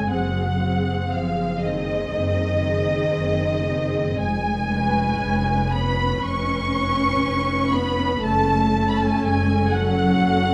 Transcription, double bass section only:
0.09 F#1
1.11 F#1
2.12 F#1
3.14 F#1
4.20 F1
5.21 F1
6.22 F1
7.23 F1
8.21 F#1
9.21 F#1
10.21 F#1

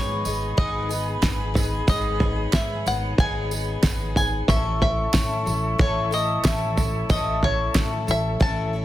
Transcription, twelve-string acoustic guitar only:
Already playing: G#3 B3 D#4 G#4
0.25 G#3 B3 D#4 G#4
0.57 G#2 D#3 G#3 B3 D#4 G#4
0.89 G#3 B3 D#4 G#4
1.21 G#3 B3 D#4 G#4
1.54 G#3 B3 D#4 G#4
1.87 G#2 D#3 G#3 B3 D#4 G#4
2.20 G#3 B3 D#4 G#4
2.53 G#3 G#4
2.86 G#3 B3 D#4 G#4
3.19 G#2 D#3 G#3 B3 D#4 G#4
3.51 G#3 B3 D#4 G#4
3.84 G#3 B3 D#4 G#4
4.17 G#3 B3 D#4 G#4
4.49 A2 E3 A3 C#4 E4 A4
4.81 A3 C#4 E4 A4
5.14 A3 C#4 E4 A4
5.46 A3 C#4 E4 A4
5.78 A2 E3 A3 C#4 E4 A4
6.11 A3 C#4 E4 A4
6.44 A3 C#4 E4 A4
6.77 A3 C#4 E4 A4
7.09 A2 E3 A3 C#4 E4 A4
7.42 A3 C#4 E4 A4
7.74 A3 C#4 E4 A4
8.07 A3 C#4 E4 A4
8.40 A2 E3 A3 C#4 E4 A4
8.73 A3 C#4 E4 A4

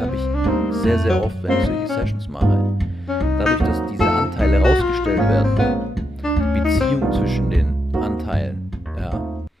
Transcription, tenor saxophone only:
Already playing: B3
0.09 C4
0.35 D4
0.48 C4
0.71 A#3
0.84 A3
1.09 F#3
1.49 C4
1.65 D#4
1.89 C#4
3.08 C#4
3.22 D#4
3.46 D#4
4.00 A4
4.25 C4
4.40 D#4
4.64 F#4
4.80 F4
5.05 D#4
5.20 C#4
5.44 C4
5.58 B3
6.23 D4
6.40 C#4
6.64 D#4
6.80 C4

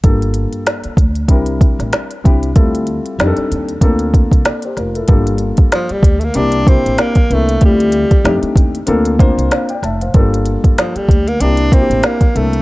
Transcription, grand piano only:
0.03 G3 A#3 D4 F4 A4
1.30 G3 C4 D4 E4 A#4
2.24 G3 C4 D4 E4 G4
2.55 G3 C4 E4 F4 A4
3.19 G3 C4 D4 D#4 G4
3.27 A4
3.81 A#3 C4 D4 F4 A4
4.46 A4 D5
4.65 G4 C5
4.78 F4 A#4
4.96 E4 A4
5.08 G3 A#3 D4 F4 A4
6.35 A#3 C4 D4 E4 G4
6.66 A#3 C4 D4 E4 G4
7.30 A#3 C4 D4 E4 A#4
7.61 A3 C4 E4 F4 G4
8.25 A3 C4 D4 D#4 G4
8.86 A#3 C4 D4 F4 A4
9.19 A#3 C4 D4 F4 C5
9.51 C5 F5
9.70 D5 G5
9.83 E5 A5
10.02 C5 F5
10.15 G3 A#3 D4 F4 A4
11.41 A#3 C4 D4 E4 G4
11.71 A#3 C4 D4 E4 F#4
11.80 G4
12.34 A#3 C4 D4 E4 A4

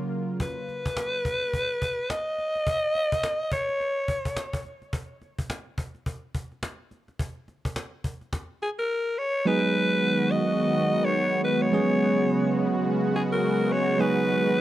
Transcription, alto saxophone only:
0.41 B4
2.10 D#5
3.52 C#5
8.62 G#4
8.79 A#4
9.18 C#5
9.47 B4
10.31 D#5
11.05 C#5
11.44 B4
11.62 C#5
13.16 G#4
13.32 A#4
13.72 C#5
14.00 B4

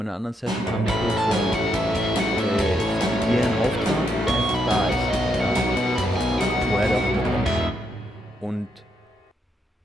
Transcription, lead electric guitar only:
0.89 B5
1.18 A5
1.32 G#5
1.53 F#5
1.75 E5
2.04 E5
2.19 F#5
2.40 E5
2.61 C#5
4.27 C#6
4.55 B5
4.68 G#5
4.89 F#5
5.10 D#5
5.41 F#5
5.74 F#5
5.95 B5
6.16 G#5
6.38 F#5
7.46 E5

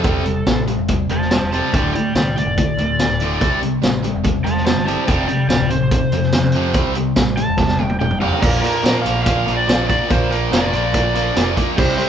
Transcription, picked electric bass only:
0.04 E1
0.47 A1
0.78 E1
1.09 E1
1.41 E1
1.73 D1
2.15 C2
2.46 F1
2.77 D2
3.09 D1
3.41 C2
3.83 A1
4.15 E1
4.45 E1
4.75 G1
5.08 F1
5.49 D1
5.81 A1
6.12 F2
6.44 F2
6.74 C2
7.16 A1
7.48 E1
7.80 E1
8.10 F1
8.43 A#1
8.84 A#2
9.06 A#1
9.47 A#1
9.68 A#1
9.89 A#1
10.11 A#1
10.52 F1
10.73 A#1
11.36 F1
11.78 C2

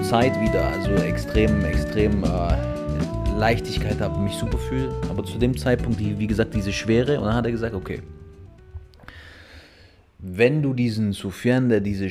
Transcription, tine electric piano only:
Already playing: E3 A3 D4 F#4
0.21 E3 A3 D4 G4
0.84 E3 A3 D4 F#4
1.72 E3 A3 D4 F#4
1.99 E3 A3 D4 F#4
2.74 E3 A3 D4 F#4
3.24 E3 A3 D4 F#4
3.88 E3 A3 D4 G4
4.26 E3 A3 D4 A4
5.28 E3 A3 D4 F#4
5.79 E3 A3 D4 F#4 F#5
6.04 E3 A3 D4 A4 E5
6.29 E3 A3 D4 E4
6.80 E3 A3 D4 F#4
7.31 E3 A3 D4 F#4
7.94 E3 A3 D4 G4
8.33 E3 A3 D4 F#4
9.34 E3 A3 D4 F#4
9.86 E3 A3 D4 F#4
10.11 E3 A3 D4 F#4
10.37 E3 A3 D4 A4

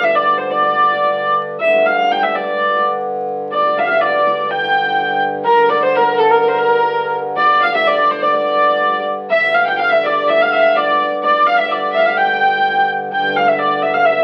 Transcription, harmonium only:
Already playing: G2 D3
1.59 G2 D3
5.46 G2 D3
9.32 G2 D3
13.11 G2 D3

